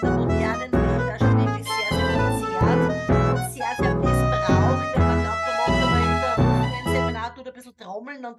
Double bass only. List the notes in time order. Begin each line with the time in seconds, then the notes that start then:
0.03 B1
0.26 E2
0.74 B1
1.21 A1
1.92 E1
2.15 A1
2.61 E1
3.08 B1
3.79 B1
4.03 B1
4.49 F#1
4.95 E2
5.67 B1
5.91 E2
6.37 B1
6.86 E2